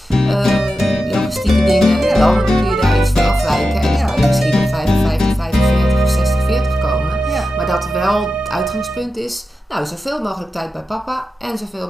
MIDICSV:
0, 0, Header, 1, 5, 480
1, 0, Start_track
1, 0, Key_signature, -3, "minor"
1, 0, Tempo, 337838
1, 156, Time_signature, 4, 2, 24, 8
1, 14459, End_track
2, 0, Start_track
2, 0, Title_t, "Steel-string acoustic guitar"
2, 0, Program_c, 0, 25
2, 682, Note_on_c, 0, 75, 85
2, 963, Note_off_c, 0, 75, 0
2, 963, Note_on_c, 0, 74, 75
2, 1124, Note_off_c, 0, 74, 0
2, 1130, Note_on_c, 0, 75, 82
2, 1915, Note_off_c, 0, 75, 0
2, 1927, Note_on_c, 0, 72, 71
2, 1998, Note_off_c, 0, 72, 0
2, 2122, Note_on_c, 0, 74, 87
2, 2389, Note_off_c, 0, 74, 0
2, 2408, Note_on_c, 0, 78, 90
2, 2579, Note_off_c, 0, 78, 0
2, 2584, Note_on_c, 0, 74, 84
2, 2869, Note_off_c, 0, 74, 0
2, 2872, Note_on_c, 0, 72, 79
2, 3492, Note_off_c, 0, 72, 0
2, 4511, Note_on_c, 0, 77, 101
2, 4817, Note_off_c, 0, 77, 0
2, 4817, Note_on_c, 0, 75, 87
2, 4999, Note_off_c, 0, 75, 0
2, 5008, Note_on_c, 0, 77, 82
2, 5708, Note_off_c, 0, 77, 0
2, 5797, Note_on_c, 0, 74, 79
2, 6004, Note_off_c, 0, 74, 0
2, 6004, Note_on_c, 0, 77, 95
2, 6264, Note_off_c, 0, 77, 0
2, 6269, Note_on_c, 0, 75, 73
2, 7153, Note_off_c, 0, 75, 0
2, 7869, Note_on_c, 0, 72, 77
2, 12843, Note_off_c, 0, 72, 0
2, 14459, End_track
3, 0, Start_track
3, 0, Title_t, "Accordion"
3, 0, Program_c, 1, 21
3, 3329, Note_on_c, 1, 69, 72
3, 3421, Note_off_c, 1, 69, 0
3, 3427, Note_on_c, 1, 67, 74
3, 3527, Note_on_c, 1, 66, 73
3, 3529, Note_off_c, 1, 67, 0
3, 3812, Note_on_c, 1, 69, 86
3, 3823, Note_off_c, 1, 66, 0
3, 4007, Note_on_c, 1, 71, 79
3, 4014, Note_off_c, 1, 69, 0
3, 4367, Note_off_c, 1, 71, 0
3, 7848, Note_on_c, 1, 75, 66
3, 12764, Note_off_c, 1, 75, 0
3, 14459, End_track
4, 0, Start_track
4, 0, Title_t, "Steel-string acoustic guitar"
4, 0, Program_c, 2, 25
4, 162, Note_on_c, 2, 48, 51
4, 164, Note_on_c, 2, 55, 51
4, 164, Note_on_c, 2, 58, 60
4, 171, Note_on_c, 2, 67, 65
4, 176, Note_on_c, 2, 63, 64
4, 447, Note_off_c, 2, 48, 0
4, 448, Note_off_c, 2, 55, 0
4, 448, Note_off_c, 2, 58, 0
4, 452, Note_off_c, 2, 67, 0
4, 454, Note_off_c, 2, 63, 0
4, 627, Note_on_c, 2, 48, 81
4, 638, Note_on_c, 2, 58, 82
4, 640, Note_on_c, 2, 55, 83
4, 640, Note_on_c, 2, 67, 84
4, 646, Note_on_c, 2, 63, 86
4, 785, Note_off_c, 2, 48, 0
4, 790, Note_off_c, 2, 58, 0
4, 791, Note_off_c, 2, 55, 0
4, 791, Note_off_c, 2, 67, 0
4, 794, Note_off_c, 2, 63, 0
4, 1114, Note_on_c, 2, 48, 58
4, 1119, Note_on_c, 2, 55, 57
4, 1130, Note_on_c, 2, 58, 60
4, 1131, Note_on_c, 2, 63, 64
4, 1133, Note_on_c, 2, 67, 58
4, 1404, Note_off_c, 2, 48, 0
4, 1407, Note_off_c, 2, 55, 0
4, 1412, Note_off_c, 2, 58, 0
4, 1413, Note_off_c, 2, 63, 0
4, 1414, Note_off_c, 2, 67, 0
4, 1603, Note_on_c, 2, 48, 74
4, 1606, Note_on_c, 2, 55, 73
4, 1606, Note_on_c, 2, 58, 75
4, 1612, Note_on_c, 2, 63, 78
4, 1618, Note_on_c, 2, 67, 76
4, 1754, Note_off_c, 2, 48, 0
4, 1756, Note_off_c, 2, 55, 0
4, 1756, Note_off_c, 2, 58, 0
4, 1759, Note_off_c, 2, 63, 0
4, 1762, Note_off_c, 2, 67, 0
4, 2087, Note_on_c, 2, 50, 56
4, 2095, Note_on_c, 2, 60, 55
4, 2096, Note_on_c, 2, 57, 57
4, 2104, Note_on_c, 2, 69, 58
4, 2105, Note_on_c, 2, 66, 60
4, 2373, Note_off_c, 2, 50, 0
4, 2377, Note_off_c, 2, 57, 0
4, 2377, Note_off_c, 2, 60, 0
4, 2382, Note_off_c, 2, 66, 0
4, 2382, Note_off_c, 2, 69, 0
4, 2569, Note_on_c, 2, 50, 69
4, 2573, Note_on_c, 2, 57, 73
4, 2574, Note_on_c, 2, 60, 84
4, 2583, Note_on_c, 2, 66, 89
4, 2589, Note_on_c, 2, 69, 95
4, 2719, Note_off_c, 2, 50, 0
4, 2721, Note_off_c, 2, 57, 0
4, 2722, Note_off_c, 2, 60, 0
4, 2726, Note_off_c, 2, 66, 0
4, 2729, Note_off_c, 2, 69, 0
4, 3048, Note_on_c, 2, 50, 57
4, 3055, Note_on_c, 2, 60, 63
4, 3056, Note_on_c, 2, 57, 67
4, 3058, Note_on_c, 2, 66, 62
4, 3067, Note_on_c, 2, 69, 68
4, 3336, Note_off_c, 2, 50, 0
4, 3339, Note_off_c, 2, 60, 0
4, 3340, Note_off_c, 2, 57, 0
4, 3341, Note_off_c, 2, 66, 0
4, 3345, Note_off_c, 2, 69, 0
4, 3512, Note_on_c, 2, 50, 73
4, 3516, Note_on_c, 2, 60, 81
4, 3521, Note_on_c, 2, 57, 75
4, 3530, Note_on_c, 2, 69, 88
4, 3532, Note_on_c, 2, 66, 78
4, 3673, Note_off_c, 2, 50, 0
4, 3675, Note_off_c, 2, 60, 0
4, 3678, Note_off_c, 2, 57, 0
4, 3682, Note_off_c, 2, 69, 0
4, 3683, Note_off_c, 2, 66, 0
4, 4006, Note_on_c, 2, 50, 64
4, 4013, Note_on_c, 2, 59, 61
4, 4013, Note_on_c, 2, 67, 73
4, 4015, Note_on_c, 2, 53, 57
4, 4015, Note_on_c, 2, 62, 60
4, 4297, Note_off_c, 2, 50, 0
4, 4301, Note_off_c, 2, 59, 0
4, 4301, Note_off_c, 2, 67, 0
4, 4302, Note_off_c, 2, 53, 0
4, 4302, Note_off_c, 2, 62, 0
4, 4482, Note_on_c, 2, 53, 83
4, 4489, Note_on_c, 2, 50, 80
4, 4493, Note_on_c, 2, 59, 92
4, 4495, Note_on_c, 2, 62, 78
4, 4495, Note_on_c, 2, 67, 98
4, 4641, Note_off_c, 2, 53, 0
4, 4644, Note_off_c, 2, 50, 0
4, 4646, Note_off_c, 2, 59, 0
4, 4647, Note_off_c, 2, 62, 0
4, 4648, Note_off_c, 2, 67, 0
4, 4964, Note_on_c, 2, 50, 64
4, 4971, Note_on_c, 2, 53, 60
4, 4974, Note_on_c, 2, 59, 65
4, 4983, Note_on_c, 2, 67, 60
4, 4984, Note_on_c, 2, 62, 73
4, 5258, Note_off_c, 2, 50, 0
4, 5262, Note_off_c, 2, 53, 0
4, 5264, Note_off_c, 2, 59, 0
4, 5268, Note_off_c, 2, 62, 0
4, 5268, Note_off_c, 2, 67, 0
4, 5435, Note_on_c, 2, 50, 76
4, 5437, Note_on_c, 2, 59, 85
4, 5444, Note_on_c, 2, 53, 79
4, 5445, Note_on_c, 2, 62, 77
4, 5453, Note_on_c, 2, 67, 84
4, 5600, Note_off_c, 2, 50, 0
4, 5601, Note_off_c, 2, 59, 0
4, 5604, Note_off_c, 2, 53, 0
4, 5605, Note_off_c, 2, 62, 0
4, 5608, Note_off_c, 2, 67, 0
4, 5930, Note_on_c, 2, 55, 58
4, 5932, Note_on_c, 2, 48, 58
4, 5937, Note_on_c, 2, 58, 65
4, 5944, Note_on_c, 2, 67, 65
4, 5945, Note_on_c, 2, 63, 63
4, 6223, Note_off_c, 2, 55, 0
4, 6224, Note_off_c, 2, 48, 0
4, 6227, Note_off_c, 2, 58, 0
4, 6230, Note_off_c, 2, 67, 0
4, 6231, Note_off_c, 2, 63, 0
4, 6423, Note_on_c, 2, 48, 76
4, 6429, Note_on_c, 2, 58, 86
4, 6432, Note_on_c, 2, 55, 88
4, 6435, Note_on_c, 2, 67, 83
4, 6440, Note_on_c, 2, 63, 80
4, 6575, Note_off_c, 2, 48, 0
4, 6578, Note_off_c, 2, 58, 0
4, 6579, Note_off_c, 2, 55, 0
4, 6581, Note_off_c, 2, 67, 0
4, 6584, Note_off_c, 2, 63, 0
4, 6915, Note_on_c, 2, 48, 60
4, 6916, Note_on_c, 2, 58, 58
4, 6917, Note_on_c, 2, 55, 67
4, 6918, Note_on_c, 2, 63, 68
4, 6921, Note_on_c, 2, 67, 68
4, 7197, Note_off_c, 2, 48, 0
4, 7197, Note_off_c, 2, 55, 0
4, 7197, Note_off_c, 2, 58, 0
4, 7198, Note_off_c, 2, 63, 0
4, 7200, Note_off_c, 2, 67, 0
4, 7375, Note_on_c, 2, 48, 68
4, 7382, Note_on_c, 2, 55, 71
4, 7388, Note_on_c, 2, 67, 85
4, 7389, Note_on_c, 2, 58, 80
4, 7392, Note_on_c, 2, 63, 76
4, 7532, Note_off_c, 2, 48, 0
4, 7535, Note_off_c, 2, 55, 0
4, 7538, Note_off_c, 2, 67, 0
4, 7539, Note_off_c, 2, 58, 0
4, 7540, Note_off_c, 2, 63, 0
4, 7846, Note_on_c, 2, 48, 63
4, 7856, Note_on_c, 2, 55, 75
4, 7871, Note_on_c, 2, 58, 82
4, 7876, Note_on_c, 2, 63, 77
4, 7884, Note_on_c, 2, 67, 79
4, 12876, Note_off_c, 2, 48, 0
4, 12887, Note_off_c, 2, 55, 0
4, 12901, Note_off_c, 2, 58, 0
4, 12907, Note_off_c, 2, 63, 0
4, 12914, Note_off_c, 2, 67, 0
4, 14459, End_track
5, 0, Start_track
5, 0, Title_t, "Upright bass"
5, 0, Program_c, 3, 32
5, 146, Note_on_c, 3, 36, 72
5, 919, Note_off_c, 3, 36, 0
5, 1118, Note_on_c, 3, 31, 64
5, 1888, Note_off_c, 3, 31, 0
5, 2076, Note_on_c, 3, 38, 70
5, 2850, Note_off_c, 3, 38, 0
5, 3051, Note_on_c, 3, 33, 68
5, 3821, Note_off_c, 3, 33, 0
5, 4010, Note_on_c, 3, 31, 83
5, 4782, Note_off_c, 3, 31, 0
5, 4969, Note_on_c, 3, 38, 74
5, 5743, Note_off_c, 3, 38, 0
5, 5928, Note_on_c, 3, 36, 84
5, 6703, Note_off_c, 3, 36, 0
5, 6891, Note_on_c, 3, 31, 66
5, 7664, Note_off_c, 3, 31, 0
5, 7859, Note_on_c, 3, 36, 81
5, 12833, Note_off_c, 3, 36, 0
5, 14459, End_track
0, 0, End_of_file